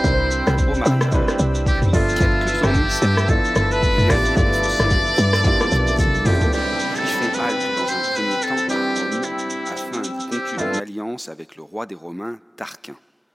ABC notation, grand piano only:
X:1
M:4/4
L:1/8
Q:"Swing 16ths" 1/4=111
K:C
V:1 name="Grand piano"
[G,CDE_Bc]3 z [G,CDE=B]2 z [F,B,DAe]- | [F,B,DAe]2 z2 [F,B,DEA]2 z [F,B,DEG] | [F,A,B,DEA]3 z [F,_B,=B,DEG]2 z [F,B,DEA] | [G,CDEB]8 |
[G,CDEB]6- [G,CDEB] [G,,F,B,DAe] |]